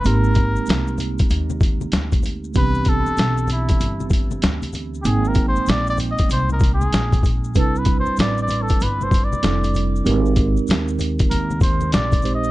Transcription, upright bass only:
0.05 0.54 G#1 loud
0.57 muted upright bass stroke soft
0.68 1.17 C2 medium
1.20 muted upright bass stroke soft
1.30 1.90 D#2 medium
1.93 2.52 D2 medium
2.56 3.04 C2 loud
3.06 muted upright bass stroke soft
3.17 3.66 B1 medium
3.70 muted upright bass stroke soft
3.80 4.40 G1 medium
4.43 5.02 D2 medium
5.05 5.54 G#1 loud
5.57 muted upright bass stroke soft
5.68 6.17 A#1 medium
6.20 muted upright bass stroke soft
6.29 6.89 C2 loud
6.92 7.56 A#1 medium
7.56 8.05 C2 loud
8.06 muted upright bass stroke soft
8.18 8.67 A1 medium
8.71 muted upright bass stroke soft
8.81 9.30 G1 medium
9.33 muted upright bass stroke soft
9.44 10.03 F1 medium
10.06 10.55 G#1 loud
10.58 muted upright bass stroke soft
10.69 11.28 D#2 medium
11.31 11.90 D#2 loud
11.93 12.51 A#1 medium

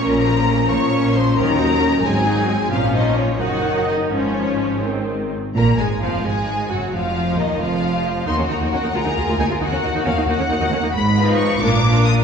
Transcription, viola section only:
0.03 0.24 A#3 medium
0.03 0.25 C#4 medium
0.27 0.49 F3 soft
0.27 0.48 A#3 soft
0.48 0.69 A#3 medium
0.48 0.71 C#4 soft
0.70 0.93 F3 soft
0.70 0.91 A#3 medium
0.92 1.13 A#3 medium
0.92 1.13 C#4 medium
1.14 1.37 F3 medium
1.14 1.37 A#3 soft
1.37 1.58 D#3 medium
1.37 1.58 C#4 medium
1.59 1.82 F#3 soft
1.59 1.82 D#4 medium
1.81 2.04 D#3 medium
1.81 2.04 C#4 medium
2.04 2.25 G#3 soft
2.04 2.25 C4 soft
2.26 2.49 F#3 medium
2.26 2.49 D#4 medium
2.49 2.72 G#3 soft
2.49 2.72 C4 soft
2.71 3.37 F3 medium
2.71 3.37 C#4 medium
3.40 4.12 D#3 medium
3.40 4.10 D#4 medium
4.12 4.84 F3 soft
4.12 4.85 C#4 medium
4.85 5.36 D#3 soft
4.85 5.35 C4 soft
5.56 5.77 A#3 medium
5.79 6.02 G#3 medium
6.02 6.25 F3 medium
6.25 6.70 G#3 medium
6.71 6.94 F#3 medium
6.93 7.39 F3 medium
7.39 7.61 D#3 medium
7.60 8.27 F3 medium
8.27 8.32 A#3 medium
8.27 8.31 D#4 medium
8.39 8.43 A#3 soft
8.39 8.43 C#4 soft
8.51 8.55 A#3 soft
8.51 8.55 D#4 soft
8.61 8.66 A#3 medium
8.61 8.66 D#4 medium
8.73 8.77 A#3 medium
8.73 8.77 C#4 soft
8.84 8.88 A#3 soft
8.84 8.88 D#4 medium
8.95 8.99 A#3 medium
8.95 9.00 F4 medium
9.06 9.10 A#3 soft
9.06 9.11 D#4 soft
9.18 9.22 A#3 soft
9.18 9.22 F4 medium
9.29 9.33 A#3 medium
9.29 9.33 F4 medium
9.40 9.44 A#3 soft
9.40 9.45 D#4 medium
9.51 9.55 A#3 medium
9.51 9.55 F4 medium
9.61 9.66 A#3 medium
9.61 9.66 D#4 medium
9.72 9.76 A#3 soft
9.72 9.77 C#4 soft
9.83 9.88 A#3 soft
9.83 9.88 D#4 soft
9.95 9.99 A#3 medium
9.95 9.99 D#4 medium
10.06 10.11 A#3 medium
10.06 10.11 C#4 medium
10.17 10.22 A#3 medium
10.17 10.22 D#4 medium
10.29 10.33 A#3 medium
10.29 10.34 D#4 medium
10.40 10.44 A#3 medium
10.40 10.44 C#4 medium
10.51 10.55 A#3 medium
10.51 10.55 D#4 medium
10.61 10.66 A#3 medium
10.61 10.66 D#4 medium
10.73 10.77 A#3 medium
10.73 10.77 C#4 medium
10.83 10.88 A#3 medium
10.83 10.88 D#4 medium
11.17 11.60 F3 medium
11.17 11.60 D#4 medium
11.61 11.82 A#3 medium
11.61 11.82 D4 medium
11.83 12.23 A#3 medium
11.83 12.23 D4 medium

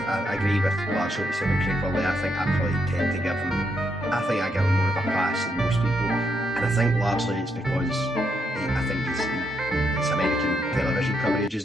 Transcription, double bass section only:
0.38 0.79 G1 medium
1.42 1.83 F#1 medium
2.46 2.88 F#1 medium
3.51 3.92 G1 medium
4.55 4.96 G1 medium
5.59 6.00 A#1 medium
6.63 7.04 A#1 medium
7.66 8.06 C2 medium
8.69 9.10 C2 medium
9.72 10.13 D2 medium
10.75 11.16 C2 medium

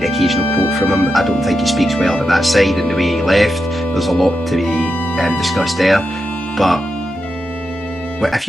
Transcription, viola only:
0.04 0.42 B3 medium
0.40 0.79 A3 medium
0.78 2.26 B3 medium
2.27 2.64 B3 medium
2.65 3.06 A3 soft
3.05 3.44 G#3 soft
3.43 5.92 B3 soft
5.92 7.19 D4 soft
7.21 8.32 C4 soft

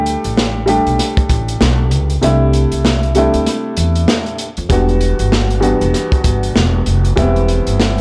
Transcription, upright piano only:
0.00 0.61 G3 medium
0.00 0.61 A3 medium
0.00 0.62 D4 medium
0.00 0.62 G4 loud
0.66 2.11 G3 medium
0.66 2.12 A3 medium
0.66 2.12 D4 medium
0.66 2.13 G4 loud
2.21 3.09 C3 medium
2.21 3.09 G3 medium
2.21 3.09 A3 medium
2.21 3.10 D4 medium
2.21 3.10 E4 loud
3.15 4.44 C3 medium
3.15 4.44 G3 medium
3.15 4.45 A3 medium
3.15 4.45 D4 medium
3.15 4.45 E4 loud
4.69 5.56 E2 medium
4.69 5.57 G3 medium
4.69 5.57 B3 medium
4.69 5.57 D4 medium
4.69 5.58 F#4 loud
5.60 7.06 E2 medium
5.60 7.06 G3 medium
5.60 7.07 B3 medium
5.60 7.07 D4 medium
5.60 7.07 F#4 loud
7.16 8.01 E2 medium
7.16 8.01 G3 medium
7.16 8.01 B3 medium
7.16 8.01 C4 medium
7.16 8.01 E4 loud

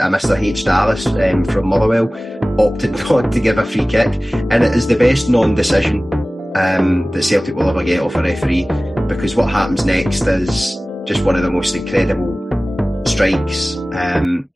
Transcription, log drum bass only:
0.24 0.61 A1 loud
0.66 1.00 G1 medium
1.06 1.29 A1 loud
1.33 1.46 G1 loud
1.48 1.72 A1 medium
1.76 1.86 A1 medium
2.42 3.20 G1 loud
3.24 3.61 A1 loud
3.79 4.02 A#1 medium
4.06 4.29 G1 loud
4.33 4.57 A1 medium
4.61 4.97 D2 loud
5.03 5.37 C2 medium
5.42 5.66 D2 loud
5.70 5.83 C2 loud
5.85 6.08 D2 medium
6.12 6.23 D2 loud
6.79 7.57 F2 loud
7.60 7.97 D2 medium
8.15 8.39 D#2 loud
8.42 8.66 C2 loud
8.70 8.93 D2 loud
8.97 9.33 A1 loud
9.39 9.73 G1 medium
9.79 10.02 A1 loud
10.06 10.19 G1 loud
10.21 10.44 A1 medium
10.48 10.59 A1 medium
11.15 11.93 G1 loud
11.97 12.33 A1 loud
12.51 12.75 A#1 medium
12.79 13.02 G1 loud
13.06 13.29 A1 medium
13.33 13.77 D2 loud
13.76 14.10 C2 medium
14.15 14.25 D2 loud

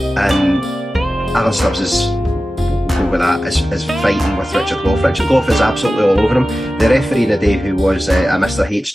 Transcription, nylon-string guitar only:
0.00 0.95 C3 medium
0.00 0.61 A#3 medium
0.00 0.30 C4 medium
0.00 1.01 G4 medium
0.30 1.60 C4 medium
0.62 1.01 A#3 medium
0.94 3.55 F2 medium
1.27 2.24 G#3 medium
1.60 2.90 C4 medium
1.92 2.57 F4 medium
2.25 3.21 G#3 medium
2.58 3.62 F4 medium
2.91 3.62 C4 medium
3.23 3.62 G#3 medium
3.55 6.16 D#3 medium
3.88 4.84 A#3 medium
4.20 5.50 D4 medium
4.52 7.12 G4 medium
4.85 5.82 A#3 medium
5.50 6.80 D4 medium
5.82 6.48 A#3 medium
6.15 8.69 D3 medium
6.49 7.45 A#3 medium
6.81 8.09 D4 medium
7.13 7.78 G4 medium
7.46 8.42 A#3 medium
7.78 8.69 G4 medium
8.11 8.69 D4 medium
8.43 8.69 A#3 medium

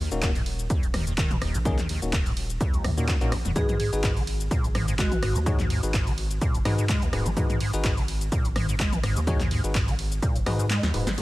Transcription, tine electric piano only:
0.12 0.29 A#3 loud
0.12 0.29 C#4 medium
0.12 0.29 D#4 medium
0.12 0.29 F#4 loud
1.65 1.78 A#3 medium
1.65 1.78 C#4 medium
1.65 1.78 D#4 medium
1.65 1.78 G#4 loud
2.02 2.12 A#3 medium
2.02 2.12 C#4 medium
2.02 2.12 D#4 medium
2.02 2.12 F#4 medium
2.97 3.15 A#3 medium
2.97 3.15 C#4 medium
2.97 3.15 D#4 medium
2.97 3.15 F#4 medium
3.21 3.31 A#3 medium
3.21 3.31 C#4 medium
3.21 3.31 D#4 medium
3.21 3.31 F#4 loud
3.56 3.74 D#4 medium
3.56 3.74 F#4 medium
3.56 3.74 G#4 medium
3.56 3.74 B4 medium
3.93 4.10 D#4 loud
3.93 4.10 F#4 medium
3.93 4.10 G#4 medium
3.93 4.10 B4 loud
5.46 5.58 D#4 loud
5.46 5.58 F#4 medium
5.46 5.58 G#4 medium
5.46 5.58 C#5 loud
5.83 5.93 D#4 medium
5.83 5.93 F#4 medium
5.83 5.93 G#4 medium
5.83 5.93 B4 medium
6.65 6.84 D#4 loud
6.65 6.84 F#4 medium
6.65 6.84 G#4 medium
6.65 6.84 B4 loud
7.13 7.25 D#4 medium
7.13 7.25 F#4 medium
7.13 7.25 G#4 medium
7.13 7.25 B4 medium
7.37 7.55 D#4 medium
7.37 7.55 F#4 medium
7.37 7.55 G#4 medium
7.37 7.55 B4 medium
7.74 7.91 D#4 loud
7.74 7.91 F#4 medium
7.74 7.91 G#4 medium
7.74 7.91 B4 loud
9.27 9.39 D#4 medium
9.27 9.39 F#4 medium
9.27 9.39 G#4 medium
9.27 9.39 C#5 loud
9.64 9.74 D#4 medium
9.64 9.74 F#4 medium
9.64 9.74 G#4 medium
9.64 9.74 B4 medium
10.46 10.65 D#4 loud
10.46 10.65 F#4 medium
10.46 10.65 G#4 medium
10.46 10.65 B4 loud
10.94 11.06 D#4 medium
10.94 11.06 F#4 medium
10.94 11.06 G#4 medium
10.94 11.06 B4 medium
11.18 11.22 A#3 medium
11.18 11.22 C#4 medium
11.18 11.22 D#4 medium
11.18 11.22 F#4 medium

